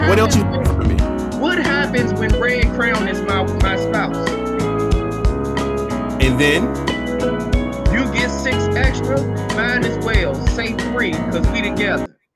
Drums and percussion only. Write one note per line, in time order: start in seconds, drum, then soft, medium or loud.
0.00 mid tom medium
0.33 clap medium
0.33 mid tom medium
0.65 floor tom loud
0.85 floor tom medium
0.99 kick medium
0.99 closed hi-hat medium
0.99 shaker medium
1.18 shaker medium
1.32 closed hi-hat soft
1.32 shaker soft
1.52 shaker medium
1.64 cross-stick loud
1.64 closed hi-hat medium
1.64 shaker medium
1.84 shaker soft
1.97 closed hi-hat soft
1.97 shaker medium
2.16 shaker soft
2.29 kick medium
2.29 closed hi-hat medium
2.29 shaker medium
2.49 shaker soft
2.62 kick medium
2.62 closed hi-hat soft
2.62 shaker medium
2.82 shaker soft
2.95 cross-stick medium
2.95 closed hi-hat medium
2.95 shaker medium
3.15 shaker soft
3.29 closed hi-hat soft
3.29 shaker soft
3.48 shaker soft
3.60 kick medium
3.60 closed hi-hat medium
3.60 shaker medium
3.81 shaker medium
3.94 closed hi-hat soft
3.94 shaker soft
4.14 shaker soft
4.26 cross-stick loud
4.26 closed hi-hat medium
4.26 shaker medium
4.46 shaker soft
4.60 closed hi-hat medium
4.60 shaker medium
4.79 shaker soft
4.91 kick medium
4.91 closed hi-hat medium
4.91 shaker medium
5.11 shaker soft
5.25 kick medium
5.25 closed hi-hat medium
5.25 shaker medium
5.44 shaker soft
5.57 cross-stick medium
5.57 closed hi-hat medium
5.57 shaker medium
5.77 shaker soft
5.90 closed hi-hat soft
5.90 shaker soft
6.10 shaker soft
6.22 kick loud
6.22 closed hi-hat medium
6.22 shaker medium
6.42 shaker medium
6.55 closed hi-hat soft
6.55 shaker soft
6.75 shaker soft
6.87 cross-stick loud
6.87 closed hi-hat medium
6.87 shaker medium
7.07 shaker soft
7.20 closed hi-hat medium
7.20 shaker medium
7.40 shaker soft
7.53 kick medium
7.53 closed hi-hat medium
7.53 shaker medium
7.73 shaker medium
7.86 kick medium
7.86 closed hi-hat medium
7.86 shaker medium
8.05 shaker medium
8.18 cross-stick medium
8.18 closed hi-hat medium
8.18 shaker medium
8.38 shaker medium
8.52 closed hi-hat soft
8.52 shaker soft
8.71 shaker soft
8.84 kick loud
8.84 closed hi-hat medium
8.84 shaker medium
9.03 shaker medium
9.17 closed hi-hat soft
9.17 shaker soft
9.37 shaker soft
9.49 cross-stick medium
9.49 closed hi-hat medium
9.49 shaker medium
9.69 shaker soft
9.82 closed hi-hat soft
9.82 shaker medium
10.01 shaker medium
10.14 kick medium
10.14 closed hi-hat medium
10.14 shaker medium
10.34 shaker soft
10.47 kick medium
10.47 cross-stick medium
10.47 closed hi-hat medium
10.47 shaker medium
10.66 shaker medium
10.79 cross-stick medium
10.79 closed hi-hat medium
10.79 shaker medium
10.99 shaker medium
11.13 closed hi-hat soft
11.13 shaker soft
11.32 shaker soft
11.44 kick loud
11.44 closed hi-hat medium
11.44 shaker medium
11.64 shaker medium
11.77 closed hi-hat soft
11.77 shaker soft
11.97 shaker soft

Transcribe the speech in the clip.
What else you when, from me? what happens when Red Crown is my my spouse? And then You get six extra, mine as well. Say three, cause we together.